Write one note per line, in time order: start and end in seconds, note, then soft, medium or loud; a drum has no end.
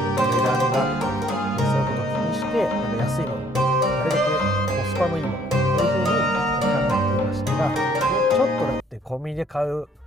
0.00 0.15 G2 medium
0.00 0.16 G3 soft
0.00 0.17 A#3 soft
0.00 0.17 D4 medium
0.00 0.16 G4 medium
0.00 0.17 A#4 medium
0.17 0.63 G3 medium
0.17 0.63 A#3 soft
0.17 0.63 D4 medium
0.17 0.70 G4 loud
0.17 0.23 C5 loud
0.17 darbuka tek medium
0.24 0.31 C5 medium
0.31 0.37 C5 loud
0.31 darbuka tek soft
0.39 0.45 C5 medium
0.44 1.00 D3 medium
0.44 0.53 C5 medium
0.44 darbuka tek medium
0.55 0.59 C5 medium
0.60 0.67 C5 medium
0.72 1.19 G3 soft
0.72 1.19 A#3 soft
0.72 1.19 D4 medium
0.72 1.00 F4 medium
0.72 1.00 G#4 medium
0.72 darbuka tek medium
1.01 1.57 G2 medium
1.01 1.21 G4 medium
1.01 1.21 A#4 medium
1.01 darbuka tek medium
1.16 darbuka tek soft
1.22 1.29 G4 medium
1.22 1.28 A#4 medium
1.28 1.52 G3 soft
1.28 1.53 A#3 soft
1.28 1.53 D4 soft
1.28 1.57 F4 medium
1.28 1.58 G#4 medium
1.28 darbuka tek medium
1.58 2.13 G#2 medium
1.58 3.24 D#4 medium
1.58 3.23 A#4 medium
1.58 darbuka dum medium
1.73 darbuka tek soft
1.87 2.14 G#3 soft
1.87 2.15 A#3 soft
1.87 2.15 C4 medium
1.87 darbuka tek medium
2.01 darbuka tek soft
2.15 2.60 G#3 soft
2.15 2.61 A#3 soft
2.15 2.61 C4 medium
2.15 darbuka tek medium
2.29 darbuka tek soft
2.42 2.98 D#3 medium
2.42 darbuka tek medium
2.57 darbuka tek soft
2.71 3.16 G#3 soft
2.71 3.17 A#3 soft
2.71 3.17 C4 medium
2.71 darbuka tek medium
2.86 darbuka tek soft
2.99 3.54 G#2 medium
2.99 darbuka tek medium
2.99 darbuka dum medium
3.27 3.50 G#3 soft
3.27 3.50 A#3 soft
3.27 3.51 C4 soft
3.27 darbuka tek medium
3.55 4.10 C3 medium
3.55 3.82 G4 medium
3.55 3.82 C5 medium
3.55 darbuka dum medium
3.82 4.11 G3 medium
3.82 4.11 C4 soft
3.82 4.12 E4 soft
3.82 4.10 A#4 medium
3.82 4.09 D5 medium
3.82 darbuka tek medium
4.11 4.57 G3 soft
4.11 4.57 C4 soft
4.11 4.57 E4 soft
4.11 4.64 C5 loud
4.11 4.67 D#5 loud
4.11 darbuka tek medium
4.26 darbuka tek soft
4.40 4.94 G2 medium
4.40 darbuka tek medium
4.68 5.13 G3 medium
4.68 5.13 C4 soft
4.68 5.13 E4 medium
4.68 4.94 G#4 medium
4.68 4.97 C5 medium
4.95 5.50 C3 medium
4.95 5.23 G4 medium
4.95 5.22 A#4 medium
4.95 darbuka tek medium
5.10 darbuka tek soft
5.23 5.46 G3 soft
5.23 5.46 C4 soft
5.23 5.47 E4 medium
5.23 darbuka tek medium
5.51 6.06 G2 medium
5.51 5.78 G4 medium
5.51 5.78 C5 medium
5.51 darbuka dum loud
5.78 6.06 G3 soft
5.78 6.06 A#3 soft
5.78 6.25 D4 medium
5.78 6.05 A#4 medium
5.78 6.05 D5 medium
5.78 darbuka tek medium
6.05 6.33 D3 medium
6.05 6.52 G3 soft
6.05 6.52 A#3 soft
6.05 6.59 A#4 loud
6.05 6.59 D#5 medium
6.05 darbuka tek medium
6.21 darbuka tek soft
6.35 6.89 D3 medium
6.35 darbuka tek medium
6.61 7.08 G3 medium
6.61 7.08 A#3 soft
6.61 7.08 D4 medium
6.61 6.90 A#4 medium
6.61 6.89 D5 medium
6.61 darbuka tek medium
6.90 7.46 G2 medium
6.90 7.17 G4 medium
6.90 7.17 C5 medium
6.90 darbuka tek medium
7.05 darbuka tek soft
7.19 7.41 G3 soft
7.19 7.42 A#3 soft
7.19 7.42 D4 medium
7.19 darbuka tek medium
7.47 8.02 D#3 medium
7.47 7.73 D#4 medium
7.47 7.76 G#4 loud
7.47 darbuka dum medium
7.74 8.01 C#4 soft
7.74 8.02 D#4 soft
7.74 7.95 G4 medium
7.74 8.03 G4 medium
7.74 7.98 A#4 loud
7.74 darbuka tek medium
7.95 8.02 A#4 medium
7.95 8.01 D5 medium
8.01 8.47 C#4 soft
8.01 8.48 D#4 soft
8.01 8.48 G4 medium
8.01 8.29 G#4 loud
8.01 8.31 C5 medium
8.01 darbuka tek medium
8.17 darbuka tek soft
8.30 8.80 A#2 medium
8.30 8.80 D#4 medium
8.30 8.80 G#4 medium
8.30 darbuka tek medium
8.58 8.80 C#4 soft
8.58 8.80 D#4 soft
8.58 8.80 G4 soft
8.58 darbuka tek medium